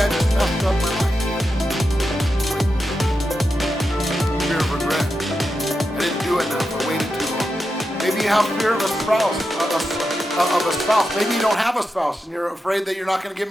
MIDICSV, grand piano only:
0, 0, Header, 1, 2, 480
1, 0, Start_track
1, 0, Tempo, 400000
1, 1682, Time_signature, 4, 2, 24, 8
1, 13856, End_track
2, 0, Start_track
2, 0, Title_t, "Grand piano"
2, 0, Program_c, 0, 0
2, 2, Note_on_c, 0, 57, 58
2, 93, Note_off_c, 0, 57, 0
2, 128, Note_on_c, 0, 71, 90
2, 211, Note_off_c, 0, 71, 0
2, 242, Note_on_c, 0, 57, 59
2, 333, Note_off_c, 0, 57, 0
2, 368, Note_on_c, 0, 57, 60
2, 451, Note_off_c, 0, 57, 0
2, 483, Note_on_c, 0, 72, 87
2, 574, Note_off_c, 0, 72, 0
2, 608, Note_on_c, 0, 57, 61
2, 691, Note_off_c, 0, 57, 0
2, 723, Note_on_c, 0, 57, 59
2, 814, Note_off_c, 0, 57, 0
2, 849, Note_on_c, 0, 67, 88
2, 931, Note_off_c, 0, 67, 0
2, 963, Note_on_c, 0, 57, 60
2, 1054, Note_off_c, 0, 57, 0
2, 1088, Note_on_c, 0, 57, 58
2, 1171, Note_off_c, 0, 57, 0
2, 1202, Note_on_c, 0, 67, 89
2, 1293, Note_off_c, 0, 67, 0
2, 1327, Note_on_c, 0, 57, 59
2, 1410, Note_off_c, 0, 57, 0
2, 1440, Note_on_c, 0, 57, 59
2, 1533, Note_off_c, 0, 57, 0
2, 1567, Note_on_c, 0, 57, 64
2, 1650, Note_off_c, 0, 57, 0
2, 1807, Note_on_c, 0, 55, 61
2, 1890, Note_off_c, 0, 55, 0
2, 1922, Note_on_c, 0, 64, 86
2, 2013, Note_off_c, 0, 64, 0
2, 2046, Note_on_c, 0, 55, 61
2, 2130, Note_off_c, 0, 55, 0
2, 2286, Note_on_c, 0, 55, 62
2, 2370, Note_off_c, 0, 55, 0
2, 2401, Note_on_c, 0, 55, 60
2, 2493, Note_off_c, 0, 55, 0
2, 2526, Note_on_c, 0, 62, 88
2, 2610, Note_off_c, 0, 62, 0
2, 2640, Note_on_c, 0, 55, 62
2, 2732, Note_off_c, 0, 55, 0
2, 2766, Note_on_c, 0, 55, 58
2, 2850, Note_off_c, 0, 55, 0
2, 2880, Note_on_c, 0, 55, 58
2, 2972, Note_off_c, 0, 55, 0
2, 3005, Note_on_c, 0, 67, 90
2, 3090, Note_off_c, 0, 67, 0
2, 3119, Note_on_c, 0, 55, 63
2, 3212, Note_off_c, 0, 55, 0
2, 3245, Note_on_c, 0, 55, 62
2, 3329, Note_off_c, 0, 55, 0
2, 3486, Note_on_c, 0, 55, 63
2, 3570, Note_off_c, 0, 55, 0
2, 3599, Note_on_c, 0, 69, 93
2, 3692, Note_off_c, 0, 69, 0
2, 3726, Note_on_c, 0, 62, 66
2, 3810, Note_off_c, 0, 62, 0
2, 3842, Note_on_c, 0, 62, 64
2, 3933, Note_off_c, 0, 62, 0
2, 3967, Note_on_c, 0, 72, 90
2, 4050, Note_off_c, 0, 72, 0
2, 4080, Note_on_c, 0, 62, 61
2, 4172, Note_off_c, 0, 62, 0
2, 4206, Note_on_c, 0, 62, 64
2, 4290, Note_off_c, 0, 62, 0
2, 4320, Note_on_c, 0, 74, 88
2, 4413, Note_off_c, 0, 74, 0
2, 4447, Note_on_c, 0, 62, 62
2, 4530, Note_off_c, 0, 62, 0
2, 4562, Note_on_c, 0, 62, 59
2, 4653, Note_off_c, 0, 62, 0
2, 4687, Note_on_c, 0, 69, 90
2, 4770, Note_off_c, 0, 69, 0
2, 4801, Note_on_c, 0, 62, 61
2, 4893, Note_off_c, 0, 62, 0
2, 4926, Note_on_c, 0, 62, 63
2, 5010, Note_off_c, 0, 62, 0
2, 5040, Note_on_c, 0, 69, 94
2, 5133, Note_off_c, 0, 69, 0
2, 5168, Note_on_c, 0, 62, 60
2, 5251, Note_off_c, 0, 62, 0
2, 5282, Note_on_c, 0, 62, 60
2, 5373, Note_off_c, 0, 62, 0
2, 5407, Note_on_c, 0, 62, 65
2, 5490, Note_off_c, 0, 62, 0
2, 5648, Note_on_c, 0, 62, 63
2, 5731, Note_off_c, 0, 62, 0
2, 5761, Note_on_c, 0, 65, 86
2, 5853, Note_off_c, 0, 65, 0
2, 5888, Note_on_c, 0, 62, 64
2, 5971, Note_off_c, 0, 62, 0
2, 6128, Note_on_c, 0, 62, 61
2, 6211, Note_off_c, 0, 62, 0
2, 6242, Note_on_c, 0, 62, 61
2, 6333, Note_off_c, 0, 62, 0
2, 6369, Note_on_c, 0, 64, 90
2, 6451, Note_off_c, 0, 64, 0
2, 6484, Note_on_c, 0, 62, 60
2, 6574, Note_off_c, 0, 62, 0
2, 6610, Note_on_c, 0, 62, 58
2, 6692, Note_off_c, 0, 62, 0
2, 6722, Note_on_c, 0, 62, 62
2, 6814, Note_off_c, 0, 62, 0
2, 6848, Note_on_c, 0, 62, 92
2, 6931, Note_off_c, 0, 62, 0
2, 6962, Note_on_c, 0, 62, 63
2, 7054, Note_off_c, 0, 62, 0
2, 7089, Note_on_c, 0, 62, 61
2, 7171, Note_off_c, 0, 62, 0
2, 7328, Note_on_c, 0, 62, 65
2, 7411, Note_off_c, 0, 62, 0
2, 7443, Note_on_c, 0, 67, 95
2, 7534, Note_off_c, 0, 67, 0
2, 7569, Note_on_c, 0, 57, 65
2, 7652, Note_off_c, 0, 57, 0
2, 7682, Note_on_c, 0, 57, 62
2, 7773, Note_off_c, 0, 57, 0
2, 7807, Note_on_c, 0, 71, 86
2, 7890, Note_off_c, 0, 71, 0
2, 7921, Note_on_c, 0, 57, 64
2, 8013, Note_off_c, 0, 57, 0
2, 8047, Note_on_c, 0, 57, 61
2, 8130, Note_off_c, 0, 57, 0
2, 8160, Note_on_c, 0, 72, 93
2, 8253, Note_off_c, 0, 72, 0
2, 8286, Note_on_c, 0, 57, 61
2, 8370, Note_off_c, 0, 57, 0
2, 8400, Note_on_c, 0, 57, 60
2, 8492, Note_off_c, 0, 57, 0
2, 8527, Note_on_c, 0, 67, 86
2, 8610, Note_off_c, 0, 67, 0
2, 8641, Note_on_c, 0, 57, 61
2, 8733, Note_off_c, 0, 57, 0
2, 8766, Note_on_c, 0, 57, 62
2, 8850, Note_off_c, 0, 57, 0
2, 8879, Note_on_c, 0, 67, 92
2, 8972, Note_off_c, 0, 67, 0
2, 9005, Note_on_c, 0, 57, 65
2, 9089, Note_off_c, 0, 57, 0
2, 9120, Note_on_c, 0, 57, 61
2, 9212, Note_off_c, 0, 57, 0
2, 9247, Note_on_c, 0, 57, 64
2, 9330, Note_off_c, 0, 57, 0
2, 9487, Note_on_c, 0, 55, 62
2, 9570, Note_off_c, 0, 55, 0
2, 9601, Note_on_c, 0, 64, 86
2, 9693, Note_off_c, 0, 64, 0
2, 9728, Note_on_c, 0, 55, 64
2, 9811, Note_off_c, 0, 55, 0
2, 9968, Note_on_c, 0, 55, 66
2, 10051, Note_off_c, 0, 55, 0
2, 10207, Note_on_c, 0, 62, 94
2, 10290, Note_off_c, 0, 62, 0
2, 10321, Note_on_c, 0, 55, 64
2, 10413, Note_off_c, 0, 55, 0
2, 10447, Note_on_c, 0, 55, 64
2, 10531, Note_off_c, 0, 55, 0
2, 10562, Note_on_c, 0, 55, 60
2, 10654, Note_off_c, 0, 55, 0
2, 10687, Note_on_c, 0, 67, 97
2, 10770, Note_off_c, 0, 67, 0
2, 10803, Note_on_c, 0, 55, 64
2, 10894, Note_off_c, 0, 55, 0
2, 10928, Note_on_c, 0, 55, 64
2, 11011, Note_off_c, 0, 55, 0
2, 11168, Note_on_c, 0, 55, 68
2, 11251, Note_off_c, 0, 55, 0
2, 11281, Note_on_c, 0, 69, 95
2, 11373, Note_off_c, 0, 69, 0
2, 11407, Note_on_c, 0, 62, 65
2, 11490, Note_off_c, 0, 62, 0
2, 11522, Note_on_c, 0, 62, 64
2, 11613, Note_off_c, 0, 62, 0
2, 11647, Note_on_c, 0, 72, 90
2, 11730, Note_off_c, 0, 72, 0
2, 11761, Note_on_c, 0, 62, 64
2, 11853, Note_off_c, 0, 62, 0
2, 11888, Note_on_c, 0, 62, 65
2, 11971, Note_off_c, 0, 62, 0
2, 12002, Note_on_c, 0, 74, 93
2, 12093, Note_off_c, 0, 74, 0
2, 12129, Note_on_c, 0, 62, 62
2, 12211, Note_off_c, 0, 62, 0
2, 12243, Note_on_c, 0, 62, 65
2, 12334, Note_off_c, 0, 62, 0
2, 12368, Note_on_c, 0, 69, 93
2, 12451, Note_off_c, 0, 69, 0
2, 12483, Note_on_c, 0, 62, 65
2, 12574, Note_off_c, 0, 62, 0
2, 12607, Note_on_c, 0, 62, 63
2, 12690, Note_off_c, 0, 62, 0
2, 12722, Note_on_c, 0, 69, 98
2, 12813, Note_off_c, 0, 69, 0
2, 12848, Note_on_c, 0, 62, 64
2, 12931, Note_off_c, 0, 62, 0
2, 12961, Note_on_c, 0, 62, 63
2, 13053, Note_off_c, 0, 62, 0
2, 13087, Note_on_c, 0, 62, 65
2, 13170, Note_off_c, 0, 62, 0
2, 13327, Note_on_c, 0, 62, 64
2, 13410, Note_off_c, 0, 62, 0
2, 13441, Note_on_c, 0, 65, 87
2, 13533, Note_off_c, 0, 65, 0
2, 13568, Note_on_c, 0, 62, 63
2, 13651, Note_off_c, 0, 62, 0
2, 13807, Note_on_c, 0, 62, 66
2, 13856, Note_off_c, 0, 62, 0
2, 13856, End_track
0, 0, End_of_file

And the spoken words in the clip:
I just messed up my life. It's too late in life. Fear of regret. I didn't do enough. I waited too long. Maybe you have fear of a spouse, a, a, of a spouse. Maybe you don't have a spouse and you're afraid that you're not going to get